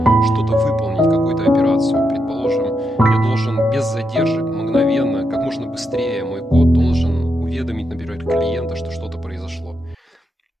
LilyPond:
<<
  \new Staff \with { instrumentName = "Grand piano" } { \time 6/8 \key e \major \tempo 4. = 35 << { b''4 r2 | <cis''' e''' b'''>2. | r4. <gis' b' e''>4. | } \\ { r8 cis''8 dis''8 cis''8 e''8 b'8 | b''8 cis''8 dis''8 cis''8 e''8 b'8 | r2. | } >> }
  \new Staff \with { instrumentName = "Grand piano" } { \clef bass \time 6/8 \key e \major a,4 e8 cis'4 r8 | a,4 e8 cis'4 r8 | <e, b,>2. | }
>>